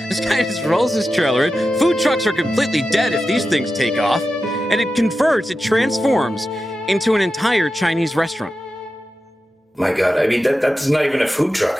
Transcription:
Already playing: A2 E5
0.17 E4 C5
0.61 A3 E4 C5 D5
1.06 E4 C5
1.53 A3 E4 C5
1.98 E4 C5
2.44 A2 E5
2.90 D4 B4
3.36 G#3 D4 B4 D5
3.86 D4 B4
4.42 G#3 D4 B4
5.03 D4 B4
5.64 A2 A4
5.71 A3
5.78 E4
5.85 C5
5.92 E5

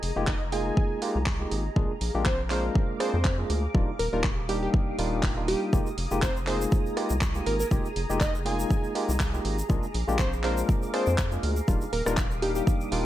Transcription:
Already playing: G#4 D#5 G#5 A#5
0.03 F1, open hi-hat
0.16 F1 G#3 A#3 D#4 F4 G4
0.27 D#5, kick, cross-stick, clap
0.52 G#3 A#3 D#4 F4 G#4 G#5, open hi-hat
0.77 kick
1.01 G#3 A#3 D#4 F4 G4, open hi-hat
1.15 C2
1.26 kick, clap, open hi-hat
1.40 G#3 A#3 D#4 F4 G4
1.51 G#1, open hi-hat
1.76 A#1 G#3 A#3 D4 F4 G#4 F5 D6, kick
2.01 A#1, open hi-hat
2.14 A#1 G#3 A#3 D4 F4 G4
2.25 C5, kick, clap
2.50 G#3 A#3 D4 F4 A#4 C5, clap, open hi-hat
2.75 kick
3.00 G#3 A#3 D4 F4 G#4 C5, cross-stick, open hi-hat
3.14 F2
3.25 kick, clap
3.38 G#3 A#3 D4 F4 G#4
3.50 D2, open hi-hat
3.74 D#1 G3 A#3 D4 D#4 F4 G4 F5 D#6, kick
3.99 D#1 A#4, open hi-hat
4.13 D#1 G3 A#3 D4 D#4 F4 A#4
4.24 kick, cross-stick, clap
4.49 G3 A#3 D4 D#4 G4, open hi-hat
4.63 G4
4.74 kick
4.98 D#1 G3 A#3 D4 D#4 F4, open hi-hat
5.23 kick, clap, open hi-hat
5.37 G3 A#3 D4 D#4 F4
5.48 G4, open hi-hat
5.73 F1 G#3 A#3 D#4 F4 G4 G#4 G#5 A#5, kick, shaker
5.86 shaker
5.98 F1, open hi-hat
6.11 F1 G#3 A#3 D#4 F4 G4, shaker
6.22 C5, kick, clap, shaker
6.36 shaker
6.47 G#3 A#3 D#4 F4 G#4 C5, clap, open hi-hat
6.61 shaker
6.72 kick, shaker
6.86 shaker
6.97 G#3 A#3 D#4 F4 G4, cross-stick, open hi-hat
7.10 C2, shaker
7.21 kick, clap, shaker
7.35 G#3 A#3 D#4 F4 G4, shaker
7.46 G#1 A#4, open hi-hat
7.60 A#4, shaker
7.71 F1 G#3 A#3 D#4 F4 G4, kick, shaker
7.85 shaker
7.96 F1, open hi-hat
8.09 F1 G#3 A#3 D#4 F4 G4, shaker
8.20 D#5, kick, cross-stick, clap, shaker
8.35 shaker
8.45 G#3 A#3 D#4 F4 G#4 G#5, open hi-hat
8.60 shaker
8.70 kick, shaker
8.84 shaker
8.95 G#3 A#3 D#4 F4 G4, open hi-hat
9.09 C2, shaker
9.20 kick, clap, open hi-hat, shaker
9.33 G#3 A#3 D#4 F4 G4, shaker
9.45 G#1, open hi-hat
9.59 shaker
9.69 A#1 G#3 A#3 D4 F4 G#4 F5 D6, kick, shaker
9.83 shaker
9.94 A#1, open hi-hat
10.08 A#1 G#3 A#3 D4 F4 G4, shaker
10.19 C5, kick, clap, shaker
10.33 shaker
10.44 G#3 A#3 D4 F4 A#4 C5, clap, open hi-hat
10.57 shaker
10.69 kick, shaker
10.82 shaker
10.93 G#3 A#3 D4 F4 G#4 C5, cross-stick, open hi-hat
11.06 F2, shaker
11.18 kick, clap, shaker
11.32 G#3 A#3 D4 F4 G#4, shaker
11.43 D2, open hi-hat
11.56 shaker
11.68 D#1 G3 A#3 D4 D#4 F4 G4 D6 D#6, kick, shaker
11.81 shaker
11.93 D#1 A#4, open hi-hat
12.06 D#1 G3 A#3 D4 D#4 F4 A#4, cross-stick, shaker
12.17 kick, cross-stick, clap, shaker
12.31 shaker
12.42 G3 A#3 D4 D#4 G4, open hi-hat
12.55 G4, shaker
12.67 kick, shaker
12.81 shaker
12.92 D#1 G3 A#3 D4 D#4 F4, open hi-hat

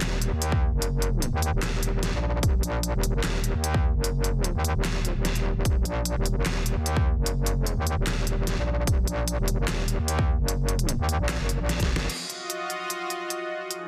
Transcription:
0.01 D#1, snare, clap, closed hi-hat
0.22 closed hi-hat
0.32 D#2
0.42 closed hi-hat
0.52 kick
0.72 F#1
0.82 closed hi-hat
1.02 closed hi-hat
1.22 closed hi-hat
1.33 D#2
1.42 closed hi-hat
1.53 D#1
1.63 snare, clap, closed hi-hat
1.83 closed hi-hat
2.03 snare, closed hi-hat
2.13 A#1
2.43 D#1, kick, closed hi-hat
2.63 A#1, closed hi-hat
2.83 closed hi-hat
2.94 D#1
3.03 closed hi-hat
3.14 F#1
3.24 D#1, snare, clap, closed hi-hat
3.44 closed hi-hat
3.54 D#2
3.64 closed hi-hat
3.74 kick
3.95 F#1
4.04 closed hi-hat
4.24 closed hi-hat
4.44 closed hi-hat
4.55 D#2
4.65 closed hi-hat
4.75 D#1
4.85 snare, clap, closed hi-hat
5.05 closed hi-hat
5.15 D#1
5.25 snare, closed hi-hat
5.35 closed hi-hat
5.56 D#1
5.65 D#1, kick, closed hi-hat
5.85 A#1, closed hi-hat
6.05 closed hi-hat
6.16 D#1
6.26 closed hi-hat
6.36 F#1
6.46 D#1, snare, clap, closed hi-hat
6.66 closed hi-hat
6.76 D#2
6.86 closed hi-hat
6.97 kick
7.17 F#1
7.26 closed hi-hat
7.46 closed hi-hat
7.59 F1
7.67 closed hi-hat
7.77 D#2
7.87 closed hi-hat
7.97 D#1
8.07 snare, clap, closed hi-hat
8.27 closed hi-hat
8.47 snare, closed hi-hat
8.58 A#1
8.87 D#1, kick, closed hi-hat
9.07 A#1, closed hi-hat
9.28 closed hi-hat
9.38 D#1
9.48 closed hi-hat
9.58 F#1
9.68 D#1, snare, clap, closed hi-hat
9.88 closed hi-hat
9.99 D#2
10.08 closed hi-hat
10.19 kick
10.39 F#1
10.48 closed hi-hat
10.69 closed hi-hat
10.79 closed hi-hat
10.89 closed hi-hat
10.99 D#2
11.09 closed hi-hat
11.19 A#1
11.29 snare, clap, closed hi-hat
11.40 F#1
11.49 closed hi-hat
11.60 A#1
11.69 snare, closed hi-hat
11.80 D#1, kick, snare, closed hi-hat
11.96 F#1, snare
12.09 F4 F#4 D#5, closed hi-hat, crash
12.30 closed hi-hat
12.50 closed hi-hat
12.70 closed hi-hat
12.90 closed hi-hat
13.10 closed hi-hat
13.30 closed hi-hat
13.71 F3 D#4 G#4, closed hi-hat

